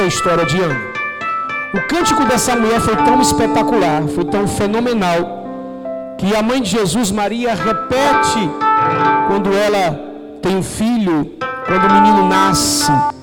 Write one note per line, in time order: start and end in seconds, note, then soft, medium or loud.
0.00 0.41 D5 medium
0.16 1.21 E5 medium
0.42 0.94 D5 medium
0.70 1.75 C5 medium
0.95 1.49 D5 medium
1.21 2.93 E5 medium
1.49 3.34 D5 medium
1.76 3.74 C5 medium
2.00 4.20 A4 medium
2.25 2.50 G4 medium
2.50 4.86 G4 medium
2.75 5.36 E4 medium
2.92 6.02 D3 soft
2.98 4.53 D4 medium
3.44 5.49 A3 soft
4.53 4.90 C#4 medium
4.90 6.01 C4 medium
7.60 8.06 E4 medium
7.92 8.67 G3 soft
7.96 8.91 A3 soft
7.96 8.95 C4 soft
8.04 8.98 D4 soft
8.04 9.00 E4 medium
8.13 9.04 G4 medium
8.61 10.80 A4 medium
8.77 8.96 A2 soft
8.77 9.04 C3 soft
8.81 9.01 D3 soft
8.81 9.04 E3 soft
8.90 11.81 G3 soft
8.90 12.24 A3 medium
8.95 11.41 C4 medium
8.95 11.78 D4 medium
9.01 11.62 E4 medium
9.01 11.40 G4 medium
11.41 13.10 C4 medium
11.65 13.10 D5 soft
11.65 13.10 E5 soft
11.71 13.10 C5 soft
11.75 13.10 A4 medium
11.80 12.33 E4 medium
11.80 13.10 G4 medium
11.89 12.80 D4 medium
12.34 13.10 E4 medium
12.81 13.10 D4 medium